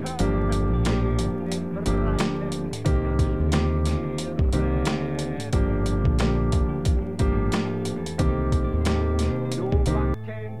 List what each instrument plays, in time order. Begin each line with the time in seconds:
0.06 closed hi-hat
0.19 fingered electric bass G1, grand piano F3 A#3 D4 G4, closed hi-hat
0.52 closed hi-hat
0.73 fingered electric bass A#1
0.85 grand piano F3 A#3 D4 G4, snare, closed hi-hat
1.19 closed hi-hat
1.52 closed hi-hat
1.85 fingered electric bass G1, grand piano F3 A#3 D4 G4, closed hi-hat
2.19 snare, closed hi-hat
2.52 closed hi-hat
2.73 closed hi-hat
2.85 fingered electric bass C2, grand piano D#3 A#3 C4 G4, kick, closed hi-hat
3.19 kick, closed hi-hat
3.39 fingered electric bass D#2
3.52 grand piano D#3 A#3 C4 G4, snare, closed hi-hat
3.85 snare, closed hi-hat
4.18 closed hi-hat
4.39 kick
4.53 fingered electric bass C2, grand piano D#3 A#3 C4 G4, closed hi-hat
4.85 snare, closed hi-hat
5.19 closed hi-hat
5.40 closed hi-hat
5.52 fingered electric bass G1, grand piano F3 A#3 D4 G4, kick, closed hi-hat
5.86 closed hi-hat
6.05 fingered electric bass A#1, kick
6.19 grand piano F3 A#3 D4 G4, snare, closed hi-hat
6.52 kick, closed hi-hat
6.85 kick, closed hi-hat
7.19 fingered electric bass G1, grand piano F3 A#3 D4 G4, kick, closed hi-hat
7.52 snare, closed hi-hat
7.85 closed hi-hat
8.06 closed hi-hat
8.18 fingered electric bass C2, grand piano D#3 A#3 C4 G4, kick, closed hi-hat
8.52 kick, closed hi-hat
8.73 fingered electric bass D#2
8.85 grand piano D#3 A#3 C4 G4, snare, closed hi-hat
9.19 snare, closed hi-hat
9.52 closed hi-hat
9.72 kick
9.86 fingered electric bass C2, grand piano D#3 A#3 C4 G4, closed hi-hat